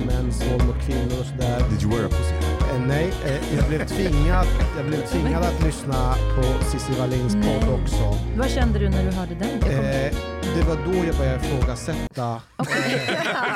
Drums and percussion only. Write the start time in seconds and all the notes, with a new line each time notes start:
0.10 closed hi-hat
0.40 closed hi-hat
0.60 kick, cross-stick, clap, closed hi-hat
0.91 closed hi-hat
1.10 closed hi-hat
1.41 closed hi-hat
1.59 kick, cross-stick, clap, closed hi-hat
1.91 closed hi-hat
2.11 closed hi-hat
2.41 closed hi-hat
2.60 kick, cross-stick, clap, closed hi-hat
2.91 closed hi-hat
3.11 closed hi-hat
3.42 closed hi-hat
3.60 kick, cross-stick, clap, closed hi-hat
3.92 closed hi-hat
4.12 closed hi-hat
4.42 closed hi-hat
4.61 kick, cross-stick, clap, closed hi-hat
4.92 closed hi-hat
5.11 closed hi-hat
5.42 closed hi-hat
5.61 kick, cross-stick, clap, closed hi-hat
5.92 closed hi-hat
6.11 closed hi-hat
6.42 closed hi-hat
6.61 kick, cross-stick, clap, closed hi-hat
6.92 closed hi-hat
7.11 closed hi-hat
7.42 closed hi-hat
7.61 kick, cross-stick, clap, closed hi-hat
7.92 closed hi-hat
8.12 closed hi-hat
8.42 closed hi-hat
8.62 kick, cross-stick, clap, closed hi-hat
8.92 closed hi-hat
9.11 closed hi-hat
9.43 closed hi-hat
9.62 kick, cross-stick, clap, closed hi-hat
9.92 closed hi-hat
10.12 closed hi-hat
10.42 closed hi-hat
10.62 kick, cross-stick, clap, closed hi-hat
10.92 closed hi-hat
11.12 closed hi-hat
11.43 closed hi-hat
11.61 kick, cross-stick, clap, closed hi-hat
11.93 closed hi-hat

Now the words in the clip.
mäns våld mot kvinnor och sådär. Did you wear a pussy hat? Eh, nej, eh, jag blev tvingad, jag blev tvingad att lyssna på Cissi Wallins Nej. podd också. Vad kände du när du hörde den? Kommer- Eh, det var då jag började ifrågasätta.